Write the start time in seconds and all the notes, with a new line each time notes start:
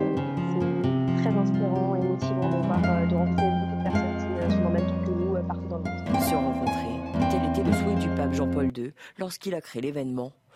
Already playing: D#3 C4 G4 C5
0.17 C#3
0.37 F3
0.60 F3 A#3
0.84 C3
1.08 F3
1.30 G3
1.54 F4
1.75 G4
2.01 F4
2.22 C3
2.42 E3
2.51 E5
2.63 E3 G3
2.74 F2 F3
2.79 G#3
2.83 F5
3.38 G5
3.86 F2
3.90 F3 G#3
3.95 F5
4.41 F2 G3
4.48 A#3 D#5
4.78 C#5
5.85 F5
6.06 E2 A#3
6.11 C4 G5
6.21 F5
6.27 G5
6.67 G#5
7.14 E2 A#3
7.20 C4 G5
7.65 F2 G#3
7.70 C4 F5
7.96 C5